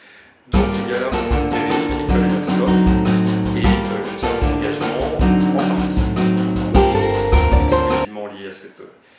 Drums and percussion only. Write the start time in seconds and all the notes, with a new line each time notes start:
0.53 kick, cross-stick, snare
0.73 snare
0.92 snare
1.11 kick, cross-stick, snare
1.30 kick, snare
1.50 snare
1.70 cross-stick, snare
1.89 kick, snare
2.08 kick, snare
2.28 snare
2.47 cross-stick, snare
2.66 kick, snare
2.86 kick, snare
3.05 cross-stick, snare
3.25 snare
3.45 kick, snare
3.64 kick, cross-stick, snare
3.83 snare
4.03 snare
4.22 kick, cross-stick, snare
4.42 kick, snare
4.61 snare
4.81 cross-stick, snare
5.00 kick, snare
5.19 kick, snare
5.39 snare
5.59 cross-stick, snare
5.78 kick, snare
5.97 kick, snare
6.16 cross-stick, snare
6.36 snare
6.55 kick, snare
6.75 kick, cross-stick, snare, crash
6.94 snare
7.13 snare
7.32 kick, cross-stick, snare
7.51 kick, snare
7.71 snare
7.90 cross-stick, snare